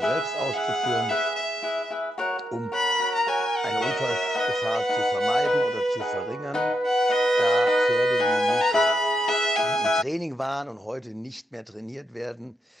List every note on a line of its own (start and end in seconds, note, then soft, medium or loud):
0.01 0.19 E4 medium
0.01 1.88 G#4 medium
0.01 0.19 G#4 medium
0.01 0.19 B4 medium
0.01 0.55 E5 medium
0.01 0.20 E5 medium
0.54 0.72 E4 soft
0.54 0.73 G#4 soft
0.54 0.73 B4 medium
0.54 0.73 E5 soft
0.54 1.10 F#5 medium
0.83 0.99 E4 soft
0.83 0.99 G#4 medium
0.83 0.99 B4 medium
0.83 1.00 E5 soft
1.09 1.27 E4 medium
1.09 1.27 G#4 medium
1.09 1.27 B4 medium
1.09 1.36 E5 medium
1.09 1.27 E5 medium
1.36 1.88 E5 medium
1.62 1.80 E4 soft
1.62 1.81 G#4 soft
1.62 1.81 B4 soft
1.62 1.81 E5 medium
1.90 2.08 E4 soft
1.90 2.08 G#4 soft
1.90 2.08 B4 soft
1.90 2.09 E5 medium
2.18 2.35 F#4 medium
2.18 2.36 A#4 medium
2.18 4.38 A#4 medium
2.18 2.36 C#5 medium
2.18 2.36 F#5 loud
2.72 2.89 F#4 soft
2.72 2.89 A#4 soft
2.72 2.90 C#5 soft
2.72 2.90 F#5 medium
2.72 3.12 B5 loud
3.00 3.17 F#4 soft
3.00 3.17 A#4 soft
3.00 3.17 C#5 soft
3.00 3.17 F#5 medium
3.15 3.29 A#5 medium
3.27 3.44 F#4 medium
3.27 3.44 A#4 medium
3.27 3.44 C#5 medium
3.27 3.44 F#5 medium
3.27 3.58 G#5 medium
3.56 3.84 F#5 medium
3.80 3.98 F#4 medium
3.80 3.98 A#4 soft
3.80 3.98 C#5 soft
3.80 3.92 E5 medium
3.80 3.98 F#5 medium
3.91 3.99 D#5 medium
3.98 4.41 E5 medium
4.08 4.25 F#4 soft
4.08 4.25 A#4 soft
4.08 4.25 C#5 medium
4.08 4.26 F#5 medium
4.34 4.52 D#4 medium
4.34 4.52 B4 medium
4.34 6.02 B4 medium
4.34 4.52 D#5 medium
4.34 4.52 F#5 medium
4.39 4.77 D#5 medium
4.75 5.19 F#5 medium
4.89 5.06 D#4 medium
4.89 5.07 B4 soft
4.89 5.07 D#5 medium
4.89 5.07 F#5 medium
5.21 5.44 F#5 medium
5.45 5.61 D#4 medium
5.45 5.62 B4 medium
5.45 6.25 B4 medium
5.45 5.62 D#5 medium
5.45 5.62 F#5 medium
6.00 6.17 D#4 soft
6.00 6.27 G#4 medium
6.00 6.17 B4 soft
6.00 6.17 D#5 soft
6.00 6.17 F#5 medium
6.28 6.53 F#4 medium
6.54 6.71 D#4 medium
6.54 8.73 B4 loud
6.54 6.72 B4 medium
6.54 6.72 D#5 loud
6.54 6.72 F#5 loud
6.86 7.14 F#5 medium
7.09 7.26 D#4 medium
7.09 7.27 B4 medium
7.09 7.27 D#5 medium
7.09 7.66 D#5 medium
7.09 7.27 F#5 medium
7.37 7.54 D#4 soft
7.37 7.54 B4 soft
7.37 7.54 D#5 medium
7.37 7.55 F#5 medium
7.67 7.82 D#4 medium
7.67 7.82 B4 medium
7.67 7.83 D#5 medium
7.67 8.22 D#5 medium
7.67 7.83 F#5 medium
8.19 8.36 D#4 medium
8.19 8.36 B4 medium
8.19 8.36 D#5 medium
8.19 8.37 F#5 medium
8.19 8.63 G#5 medium
8.48 8.63 D#4 medium
8.48 8.64 B4 medium
8.48 8.64 D#5 soft
8.48 8.64 F#5 medium
8.61 8.74 A#5 loud
8.72 8.90 E4 medium
8.72 10.03 G#4 medium
8.72 8.90 G#4 medium
8.72 8.91 B4 loud
8.72 8.91 E5 medium
8.72 9.30 B5 medium
9.28 9.45 E4 medium
9.28 9.45 G#4 medium
9.28 9.45 B4 medium
9.28 9.58 E5 loud
9.28 9.45 E5 medium
9.56 9.73 E4 medium
9.56 9.73 G#4 medium
9.56 9.73 B4 medium
9.56 9.74 E5 medium
9.56 10.03 G#5 medium
9.84 10.00 E4 medium
9.84 10.00 G#4 medium
9.84 10.01 B4 medium
9.84 10.01 E5 loud